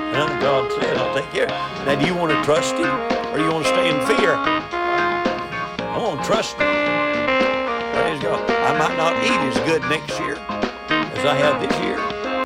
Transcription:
Already playing: D#4 G#4 D#5 F5 C6
0.00 muted clean electric guitar stroke, muted fingered electric bass stroke
0.14 C2 G#3 D#4 F4 C5, kick, closed hi-hat
0.27 muted clean electric guitar stroke, kick, snare
0.40 F1 G#3 D#4 F4 G#4 C5, kick, snare, crash
0.69 G#4
0.80 F1 G#3 D#4 F4 A#4 C5, kick, snare
0.94 F1 G#3 D#4 F4 C5, kick, snare, crash
1.48 C#2 G#3 D#4 F4 G#4 C5 D#5 F5 C#6, kick, crash
1.75 muted clean electric guitar stroke, closed hi-hat
1.88 G#2 G#3 D#4 F4 C5, snare
2.03 snare, closed hi-hat
2.16 muted clean electric guitar stroke
2.29 D#2 G#3 D#4 F4 C5, open hi-hat
2.43 muted clean electric guitar stroke, kick, snare
2.56 C#2 C4, kick, closed hi-hat
2.70 muted clean electric guitar stroke
2.83 C#3 G#3 D#4 F4 C5, snare, closed hi-hat
2.97 A#3, muted clean electric guitar stroke
3.10 G#3 D#4 F4 C5, snare, closed hi-hat
3.24 muted clean electric guitar stroke, kick, snare
3.37 G#3 D#4 F4 C#5, open hi-hat
3.51 muted clean electric guitar stroke, kick
3.64 G#3 C4 D#4 F4 C5, closed hi-hat
3.91 C#2, muted clean electric guitar stroke, kick, closed hi-hat
4.05 G#3 C#4 D#4 F4 C5, snare
4.18 snare, closed hi-hat
4.32 muted fingered electric bass stroke, muted clean electric guitar stroke
4.44 G#1 G#3 D#4 F4 C5, closed hi-hat
4.58 muted clean electric guitar stroke, snare
4.71 F4, closed hi-hat
4.85 muted clean electric guitar stroke
4.97 G#1 G#3 D#4 F4 C5, kick, snare, closed hi-hat
5.11 muted clean electric guitar stroke, kick
5.24 F1 G#3 D#4 F4 C5, snare, closed hi-hat
5.38 muted clean electric guitar stroke, kick, snare
5.51 A#1 G#3 D#4 F4 C#5, open hi-hat
5.65 muted clean electric guitar stroke
5.78 A#1 A#3 D4 G#4 A#4 C5 D5 G#5 C6, kick, closed hi-hat
6.05 muted clean electric guitar stroke, closed hi-hat
6.18 F2 A#3 D4 G#4 C5, snare
6.33 snare, closed hi-hat
6.46 muted clean electric guitar stroke
6.59 C2 A#3 D4 G#4 C5, open hi-hat
6.73 muted clean electric guitar stroke, kick, snare
6.86 A#1 A#3 D4 G#4 C5, kick, closed hi-hat
7.13 A#2, muted clean electric guitar stroke, snare, closed hi-hat
7.25 C4, muted clean electric guitar stroke
7.39 A#3 D4 G#4 C5, snare, closed hi-hat
7.52 muted clean electric guitar stroke, kick, snare
7.66 A#3 D4 G#4 D5, open hi-hat
7.79 muted clean electric guitar stroke, kick
7.93 A#3 D4 G#4 C5 A#5, closed hi-hat
8.20 A#1 G#3, muted clean electric guitar stroke, kick, closed hi-hat
8.34 A#3 D4 G#4 C5, snare
8.48 A#3, snare, closed hi-hat
8.61 muted clean electric guitar stroke, muted fingered electric bass stroke
8.74 F2 A#3 D4 G#4 C5, open hi-hat
8.88 C4, muted clean electric guitar stroke, snare
9.01 closed hi-hat
9.15 A#2, muted clean electric guitar stroke
9.28 A#3 D4 G#4 C5, kick, snare, closed hi-hat
9.42 A#2, muted clean electric guitar stroke, kick
9.55 A#3 D4 G#4 C5, snare, closed hi-hat
9.68 C3, muted clean electric guitar stroke, kick, snare
9.82 F2 A#3 D4 G#4 D5, open hi-hat
9.95 D2, muted clean electric guitar stroke
10.08 C#2 G#3 D#4 F4 G#4 C5 D#5 F5 C#6, kick, closed hi-hat
10.35 muted clean electric guitar stroke, closed hi-hat
10.49 G#2 G#3 D#4 F4 C5, snare
10.62 snare, closed hi-hat
10.77 muted clean electric guitar stroke
10.88 D#2 G#3 D#4 F4 C5, closed hi-hat
11.02 muted clean electric guitar stroke, kick, snare
11.16 C4, kick, closed hi-hat
11.29 muted clean electric guitar stroke, muted fingered electric bass stroke
11.41 G#1 G#3 D#4 F4 C5, snare, closed hi-hat
11.56 A#3, muted clean electric guitar stroke
11.69 G#3 D#4 F4 C5, snare, closed hi-hat
11.83 muted clean electric guitar stroke, kick, snare
11.96 G#3 D#4 F4 C#5, open hi-hat
12.10 muted clean electric guitar stroke, kick
12.23 G#3 C4 D#4 F4 C5, closed hi-hat

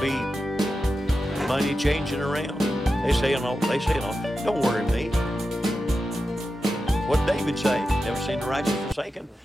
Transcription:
Already playing: G1 G3 G4 B4 D5
0.07 G3 B3 D4 B4, closed hi-hat
0.21 G3 B3 D4 B4
0.34 G3 D4 G4, closed hi-hat
0.59 G2 D3 G3 B3 D4 B4, snare, closed hi-hat
0.83 G2 G3 B3 D4 B4, kick, closed hi-hat
0.97 G3 B3 D4 B4
1.09 G1 G2 D3 G3 B3 D4 B4, kick, closed hi-hat
1.22 G3 B3 D4 B4
1.34 G3 D4, closed hi-hat
1.46 G3 B3 D4 B4, closed hi-hat
1.57 G2 D3 G3 B3 D4 B4, snare, closed hi-hat
1.84 G1 G3 B3 D4 B4, kick, closed hi-hat
2.08 G3 B3 D4 B4, closed hi-hat
2.24 G3 B3 D4 B4
2.35 G3 D4, closed hi-hat
2.60 C#2 G2 D3 G3 B3 D4 B4, snare, closed hi-hat
2.86 B1 G3 B3 D4 B4 A5, kick, snare, closed hi-hat
2.98 G3 B3 D4 B4
3.09 A#1 A#2 D3 F3 A#3 D4 F4 A#4, kick, closed hi-hat, shaker
3.14 D5
3.25 F3 A#3 D4 A#4
3.36 A#2 F3, closed hi-hat, shaker
3.49 F3 A#3 D4 A#4
3.62 A#2 D3 F3 A#3 D4 A#4 A#5, snare, closed hi-hat, shaker
3.86 A#1 A#2 F3 A#3 D4 A5, kick, closed hi-hat, shaker
3.91 A#4
4.00 G5, closed hi-hat
4.11 A#2 F3 A#3 D4, closed hi-hat, shaker
4.16 A#4
4.24 F3 A#3 D4 A#4 D5
4.37 A#2 F3 F5, closed hi-hat, shaker
4.61 A#2 D3 F3 A#3 D4 A#4, snare, closed hi-hat, shaker
4.87 A#2 F3 A#3 D4 A#4, kick, closed hi-hat
5.00 F3 A#3 D4 A#4
5.13 A#1 A#2 D3 F3 A#3 D4 F4 A#4 D5, kick, closed hi-hat, shaker
5.25 F3 A#3 D4 A#4
5.38 A#2 F3, closed hi-hat, shaker
5.51 F3 A#3 D4 A#4, closed hi-hat
5.63 A#2 D3 F3 A#3 D4 A#4, snare, closed hi-hat, shaker
5.88 A#1 A#2 F3 A#3 D4 A#4, kick, closed hi-hat, shaker
6.12 A#2 F3 A#3 D4, closed hi-hat, shaker
6.17 A#4
6.28 F3 A#3 D4 A#4
6.37 A#2 F3, closed hi-hat, shaker
6.63 A#2 D3 F3 A#3 D4 A#4, snare, closed hi-hat, shaker
6.88 A1 A#2 F3 A#3 D4 A5, kick, closed hi-hat, shaker
6.92 A#4
7.01 F3 A#3 D4 A#4
7.11 G1 G2 D3 G3 B3 D4 G4 B4 D5, kick, closed hi-hat, shaker
7.17 D5
7.27 G3 B3 D4 B4
7.38 G3 D4, closed hi-hat, shaker
7.51 G3 B3 D4 B4
7.63 G2 D3 G3 B3 D4 B4 A5, snare, closed hi-hat, shaker
7.88 G1 G3 B3 D4 B4 A5, kick, closed hi-hat, shaker
8.02 G5, closed hi-hat
8.15 G3 B3 D4 B4, closed hi-hat, shaker
8.26 G3 B3 D4 B4 D5
8.39 G3 D4 G5, closed hi-hat
8.65 G2 D3 G3 B3 D4 B4, snare, closed hi-hat, shaker
8.89 G3

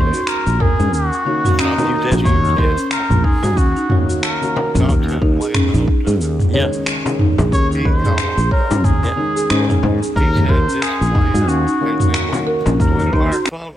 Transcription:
Already playing: D#2 C5
0.14 F#4, shaker
0.27 A#4, finger snap, shaker
0.47 A#1, shaker
0.60 G#4 A#4, kick, mid tom
0.80 G#2 C#4, shaker
0.94 D#2 F#4, shaker
1.13 shaker
1.25 D#3 A#3 C#4 D#4 F#4
1.45 F#4, mid tom, shaker
1.59 C#4 D#4, finger snap, shaker
1.78 D#3 A#3 C#4 D#4 F#4, frame drum, shaker
2.11 A#1 F#4, frame drum, shaker
2.25 D#2 C#5, kick, mid tom, shaker
2.45 shaker
2.58 D#2 A#4 C5, kick
2.77 C#4, shaker
2.91 A#4, finger snap, shaker
3.10 A#1, mid tom, shaker
3.24 D#4 G#4, kick
3.43 G#2 F#4, frame drum, shaker
3.57 D#2 C#4 F#4, kick, shaker
3.77 D#4, shaker
3.89 D#3 A#3 C#4 F#4, mid tom
4.09 F#4, shaker
4.22 A#4, finger snap, shaker
4.41 D#3 A#3 C#4 F#4, shaker
4.56 A#4, frame drum
4.75 A#1 C#4, mid tom, shaker
4.89 D#2, kick, shaker
5.09 shaker
5.22 D#2 D#4, kick
5.41 G#4, shaker
5.54 C#4, finger snap, mid tom, shaker
5.74 A#1 D#4, shaker
5.88 kick
6.07 G#2 G#4, shaker
6.21 D#2, shaker
6.40 mid tom, shaker
6.53 D#3 G#3 C#4 G#4 C#5
6.73 C#4, shaker
6.86 finger snap, shaker
7.05 D#3 G#3 C#4 G#4, frame drum, shaker
7.19 D#4, mid tom
7.38 A#1 G#4, frame drum, shaker
7.52 D#2 C#4 C#5, kick, shaker
7.71 D#4, shaker
7.85 D#2 C5, kick
8.04 G#4, mid tom, shaker
8.18 finger snap, shaker
8.37 A#1, shaker
8.51 A#4 C#5, kick
8.70 G#2 C#4, frame drum, shaker
8.84 D#2 G#4, kick, mid tom, shaker
9.03 frame drum, shaker
9.16 D#3 G#3 C#4 D#4 G#4
9.36 G#4, shaker
9.50 G#2 C#4, finger snap, shaker
9.68 D#3 G#3 C#4 D#4 G#4, mid tom, shaker
9.83 G#2, frame drum
10.02 G#4, shaker
10.16 D#2 A#4, kick, shaker
10.35 mid tom, shaker
10.49 D#2 A#4 C5, kick
10.68 C#4, shaker
10.82 G#4, finger snap, shaker
11.01 A#1, shaker
11.15 D#4, kick, mid tom
11.34 G#2 F#4, shaker
11.48 D#2 C#4 F#4, shaker
11.67 D#4, shaker
11.80 D#3 A#3 C#4 F#4
12.00 F#4, mid tom, shaker
12.14 finger snap, shaker
12.32 D#3 A#3 C#4 F#4, frame drum, shaker
12.47 A#4
12.66 A#1 C#4, frame drum, shaker
12.80 D#2 A#4, kick, mid tom, shaker
13.00 shaker
13.13 D#2 D#4 C5, kick
13.32 F#4, shaker
13.39 C5
13.46 C#4, finger snap

